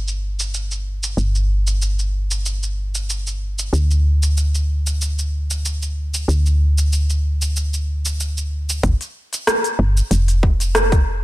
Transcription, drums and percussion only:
0.08 shaker
0.40 shaker
0.54 shaker
0.71 shaker
1.03 shaker
1.18 shaker
1.35 shaker
1.67 shaker
1.82 shaker
1.99 shaker
2.31 shaker
2.46 shaker
2.63 shaker
2.95 shaker
3.10 shaker
3.27 shaker
3.59 shaker
3.74 shaker
3.91 shaker
4.23 shaker
4.37 shaker
4.55 shaker
4.87 shaker
5.02 shaker
5.19 shaker
5.51 shaker
5.65 shaker
5.82 shaker
6.14 shaker
6.29 shaker
6.46 shaker
6.78 shaker
6.93 shaker
7.10 shaker
7.42 shaker
7.57 shaker
7.74 shaker
8.06 shaker
8.20 shaker
8.38 shaker
8.70 shaker
8.83 kick, open hi-hat, shaker
9.01 open hi-hat, shaker
9.33 open hi-hat, shaker
9.47 cross-stick, open hi-hat, shaker
9.64 open hi-hat, shaker
9.97 shaker
10.11 open hi-hat, shaker
10.28 open hi-hat, shaker
10.43 kick
10.60 open hi-hat, shaker
10.75 cross-stick, open hi-hat, shaker
10.92 kick, open hi-hat, shaker

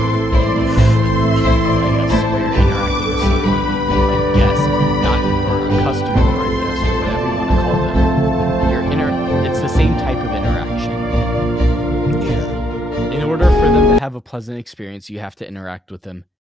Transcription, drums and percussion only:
0.32 taiko
0.77 taiko
1.44 taiko
2.57 taiko
3.23 taiko
3.91 taiko
4.13 taiko mid
4.35 taiko
4.58 taiko mid
4.81 taiko mid
5.04 taiko
6.17 taiko
6.83 taiko
7.50 taiko
7.73 taiko mid
7.95 taiko
8.17 taiko mid
8.40 taiko mid
8.62 taiko
9.76 taiko
10.45 taiko
11.13 taiko
11.37 taiko mid
11.60 taiko
11.83 taiko mid
12.06 taiko mid
12.29 taiko
13.42 concert bass drum, taiko, crash

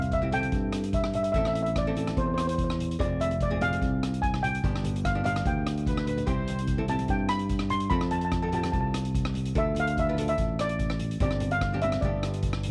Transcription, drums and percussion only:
0.02 closed hi-hat
0.11 kick, closed hi-hat
0.22 high conga
0.31 closed hi-hat, low conga
0.42 closed hi-hat, high conga
0.52 kick, closed hi-hat
0.73 cross-stick, closed hi-hat
0.84 closed hi-hat
0.93 kick, closed hi-hat
1.04 cross-stick
1.13 closed hi-hat, low conga
1.24 closed hi-hat
1.34 kick, closed hi-hat
1.45 cross-stick
1.55 closed hi-hat
1.66 closed hi-hat
1.76 kick, cross-stick, closed hi-hat
1.86 high conga
1.96 closed hi-hat, low conga
2.07 cross-stick, closed hi-hat, high conga
2.17 kick, closed hi-hat
2.38 cross-stick, closed hi-hat
2.49 closed hi-hat
2.58 kick, closed hi-hat
2.70 cross-stick
2.79 closed hi-hat, low conga
2.91 closed hi-hat
3.00 kick, closed hi-hat
3.20 closed hi-hat, high conga
3.31 closed hi-hat
3.40 kick, closed hi-hat
3.51 high conga
3.61 closed hi-hat, low conga
3.70 closed hi-hat, high conga
3.82 kick, closed hi-hat
4.03 cross-stick, closed hi-hat
4.14 closed hi-hat
4.23 kick, closed hi-hat
4.34 cross-stick
4.43 closed hi-hat, low conga
4.55 closed hi-hat
4.64 kick, closed hi-hat
4.76 cross-stick
4.84 closed hi-hat, high conga, low conga
4.96 closed hi-hat
5.05 kick, cross-stick, closed hi-hat
5.24 closed hi-hat, low conga
5.36 cross-stick, closed hi-hat, high conga
5.45 kick, closed hi-hat, high conga
5.67 cross-stick, closed hi-hat
5.77 closed hi-hat
5.85 kick, closed hi-hat, high conga
5.97 cross-stick, high conga
6.07 closed hi-hat, low conga
6.17 closed hi-hat, low conga
6.27 kick, closed hi-hat
6.48 closed hi-hat, high conga
6.59 closed hi-hat
6.67 kick, closed hi-hat
6.78 high conga
6.88 closed hi-hat, low conga
6.99 closed hi-hat, high conga
7.08 kick, closed hi-hat
7.29 cross-stick, closed hi-hat
7.39 closed hi-hat
7.49 kick, closed hi-hat
7.59 cross-stick
7.70 closed hi-hat, low conga
7.80 closed hi-hat
7.90 kick, closed hi-hat
8.01 cross-stick
8.11 closed hi-hat, high conga
8.21 closed hi-hat
8.32 kick, cross-stick, closed hi-hat
8.43 high conga
8.52 closed hi-hat, low conga
8.63 cross-stick, closed hi-hat, high conga
8.73 kick, closed hi-hat
8.94 cross-stick, closed hi-hat
9.05 closed hi-hat
9.15 kick, closed hi-hat
9.25 cross-stick
9.34 closed hi-hat, low conga
9.45 closed hi-hat
9.55 kick, closed hi-hat
9.75 closed hi-hat, high conga
9.87 closed hi-hat
9.97 kick, closed hi-hat
10.07 high conga
10.17 closed hi-hat, low conga
10.28 closed hi-hat, high conga
10.38 kick, closed hi-hat
10.59 cross-stick, closed hi-hat
10.69 closed hi-hat
10.79 kick, closed hi-hat
10.90 cross-stick
10.99 closed hi-hat, low conga
11.11 closed hi-hat
11.20 kick, closed hi-hat, low conga
11.31 cross-stick
11.40 closed hi-hat, high conga, low conga
11.51 closed hi-hat, high conga
11.61 kick, cross-stick, closed hi-hat
11.72 high conga
11.81 closed hi-hat, low conga
11.92 cross-stick, closed hi-hat, high conga
12.02 kick, closed hi-hat, high conga
12.23 cross-stick, closed hi-hat
12.34 closed hi-hat
12.43 kick, closed hi-hat
12.53 cross-stick
12.63 closed hi-hat, low conga

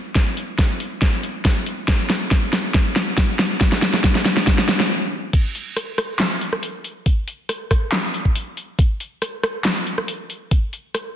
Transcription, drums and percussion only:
0.15 kick, snare, closed hi-hat
0.37 closed hi-hat
0.59 kick, snare, closed hi-hat
0.80 open hi-hat
1.02 kick, snare, closed hi-hat
1.23 closed hi-hat
1.45 kick, snare, closed hi-hat
1.66 closed hi-hat
1.88 kick, snare, closed hi-hat
2.10 snare, closed hi-hat
2.31 kick, snare, closed hi-hat
2.53 snare, open hi-hat
2.74 kick, snare, closed hi-hat
2.96 snare, closed hi-hat
3.18 kick, snare, closed hi-hat
3.39 snare, closed hi-hat
3.61 kick, snare, closed hi-hat
3.72 snare
3.82 snare, closed hi-hat
3.94 snare
4.04 kick, snare, closed hi-hat
4.15 snare
4.25 snare, open hi-hat
4.37 snare
4.47 kick, snare, closed hi-hat
4.58 snare
4.69 snare, closed hi-hat
4.80 snare
5.33 kick, closed hi-hat, crash
5.55 closed hi-hat
5.77 cross-stick, closed hi-hat
5.98 cross-stick, open hi-hat
6.20 snare, clap, closed hi-hat
6.41 closed hi-hat
6.53 cross-stick
6.63 closed hi-hat
6.84 closed hi-hat
7.06 kick, closed hi-hat
7.28 closed hi-hat
7.49 cross-stick, closed hi-hat
7.71 kick, cross-stick, open hi-hat
7.92 snare, clap, closed hi-hat
8.14 closed hi-hat
8.25 kick
8.36 closed hi-hat
8.57 closed hi-hat
8.79 kick, closed hi-hat
9.00 closed hi-hat
9.22 cross-stick, closed hi-hat
9.43 cross-stick, open hi-hat
9.65 snare, clap, closed hi-hat
9.87 closed hi-hat
9.98 cross-stick
10.08 closed hi-hat
10.30 closed hi-hat
10.51 kick, closed hi-hat
10.73 closed hi-hat
10.95 cross-stick, closed hi-hat

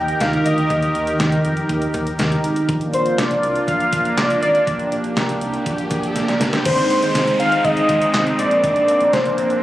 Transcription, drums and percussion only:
0.08 closed hi-hat
0.20 snare, closed hi-hat
0.33 closed hi-hat
0.46 closed hi-hat
0.58 closed hi-hat
0.70 kick, closed hi-hat
0.82 closed hi-hat
0.95 closed hi-hat
1.07 closed hi-hat
1.20 snare, closed hi-hat
1.32 closed hi-hat
1.45 closed hi-hat
1.57 closed hi-hat
1.69 kick, closed hi-hat
1.82 closed hi-hat
1.94 kick, closed hi-hat
2.07 closed hi-hat
2.19 snare, closed hi-hat
2.32 closed hi-hat
2.44 closed hi-hat
2.56 closed hi-hat
2.69 kick, closed hi-hat
2.81 closed hi-hat
2.94 closed hi-hat
3.06 closed hi-hat
3.18 snare, closed hi-hat
3.31 closed hi-hat
3.43 closed hi-hat
3.55 closed hi-hat
3.68 kick, closed hi-hat
3.80 closed hi-hat
3.93 kick, closed hi-hat
4.05 closed hi-hat
4.17 snare, clap, closed hi-hat
4.30 closed hi-hat
4.43 closed hi-hat
4.55 closed hi-hat
4.67 kick, closed hi-hat
4.79 closed hi-hat
4.92 closed hi-hat
5.04 closed hi-hat
5.17 snare, closed hi-hat
5.29 closed hi-hat
5.41 closed hi-hat
5.54 closed hi-hat
5.66 kick, closed hi-hat
5.78 closed hi-hat
5.91 kick, closed hi-hat
6.03 closed hi-hat
6.16 snare, closed hi-hat
6.28 snare, closed hi-hat
6.41 snare, closed hi-hat
6.53 snare, closed hi-hat
6.65 kick, closed hi-hat, crash
6.78 closed hi-hat
6.90 closed hi-hat
7.02 closed hi-hat
7.15 snare, closed hi-hat
7.27 closed hi-hat
7.40 closed hi-hat
7.52 closed hi-hat
7.64 kick, closed hi-hat
7.77 closed hi-hat
7.89 kick, closed hi-hat
8.02 closed hi-hat
8.14 snare, clap, closed hi-hat
8.27 closed hi-hat
8.39 closed hi-hat
8.51 closed hi-hat
8.64 kick, closed hi-hat
8.76 closed hi-hat
8.88 closed hi-hat
9.01 closed hi-hat
9.13 snare, closed hi-hat
9.26 closed hi-hat
9.38 closed hi-hat
9.50 closed hi-hat

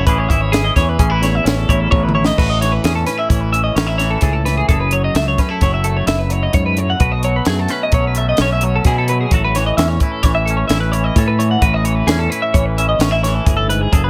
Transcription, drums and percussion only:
0.07 kick, closed hi-hat
0.30 kick, closed hi-hat
0.53 snare, closed hi-hat
0.76 kick, snare, closed hi-hat
0.99 kick, closed hi-hat
1.23 snare, closed hi-hat
1.46 snare, closed hi-hat
1.69 kick, closed hi-hat
1.92 kick, high tom
2.09 mid tom
2.24 snare
2.38 kick, crash
2.62 snare, closed hi-hat
2.84 snare, closed hi-hat
3.07 snare, closed hi-hat
3.30 kick, closed hi-hat
3.54 closed hi-hat
3.77 snare, closed hi-hat
3.99 snare, closed hi-hat
4.21 kick, snare, closed hi-hat
4.46 snare, closed hi-hat
4.69 kick, closed hi-hat
4.91 closed hi-hat
5.15 snare, closed hi-hat
5.38 kick, snare, closed hi-hat
5.61 kick, snare, closed hi-hat
5.84 closed hi-hat
6.07 snare, closed hi-hat
6.30 closed hi-hat
6.53 kick, closed hi-hat
6.77 closed hi-hat
7.00 kick, closed hi-hat
7.23 closed hi-hat
7.45 snare, closed hi-hat
7.68 snare, closed hi-hat
7.92 kick, closed hi-hat
8.15 closed hi-hat
8.37 snare, closed hi-hat
8.61 closed hi-hat
8.85 kick, snare, closed hi-hat
9.08 closed hi-hat
9.31 kick, closed hi-hat
9.55 snare, closed hi-hat
9.78 snare, closed hi-hat
10.00 kick, closed hi-hat
10.23 kick, snare, closed hi-hat
10.48 closed hi-hat
10.69 snare, closed hi-hat
10.93 closed hi-hat
11.16 kick, closed hi-hat
11.40 closed hi-hat
11.62 kick, closed hi-hat
11.85 closed hi-hat
12.08 snare, closed hi-hat
12.32 closed hi-hat
12.54 kick, closed hi-hat
12.78 closed hi-hat
13.00 snare, closed hi-hat
13.24 snare, closed hi-hat
13.46 kick, closed hi-hat
13.70 closed hi-hat
13.93 kick, closed hi-hat

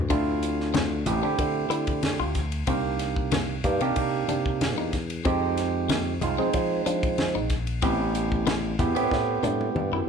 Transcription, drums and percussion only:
0.10 kick, ride
0.43 hi-hat pedal, ride
0.60 snare
0.74 snare, ride, high conga
1.06 hi-hat pedal, ride, muted conga, high conga
1.39 kick, ride, muted conga
1.71 hi-hat pedal, ride
1.87 kick, ride
2.03 snare, ride, high conga
2.35 kick, snare, hi-hat pedal, ride
2.52 ride
2.67 kick, ride, muted conga
2.99 snare, hi-hat pedal, ride
3.16 kick
3.32 snare, ride, high conga
3.64 kick, hi-hat pedal, ride, muted conga, high conga
3.81 ride
3.96 kick, ride, muted conga
4.29 hi-hat pedal, ride, muted conga, high conga
4.46 kick
4.61 snare, ride, high conga
4.93 kick, snare, hi-hat pedal, ride
5.10 ride
5.25 kick, ride, muted conga
5.57 snare, hi-hat pedal, ride
5.89 snare, ride, high conga
6.21 hi-hat pedal, ride, muted conga, high conga
6.53 kick, ride, muted conga
6.86 hi-hat pedal, ride, muted conga
7.03 kick, ride
7.18 snare, ride, high conga
7.50 kick, snare, hi-hat pedal, ride
7.67 ride
7.82 kick, ride
8.15 hi-hat pedal, ride
8.32 kick
8.47 snare, ride, high conga
8.79 kick, hi-hat pedal, ride, muted conga, high conga, low conga
8.96 ride
9.11 kick, snare, muted conga
9.43 hi-hat pedal, high tom, muted conga, high conga
9.61 high tom
9.76 mid tom, high conga

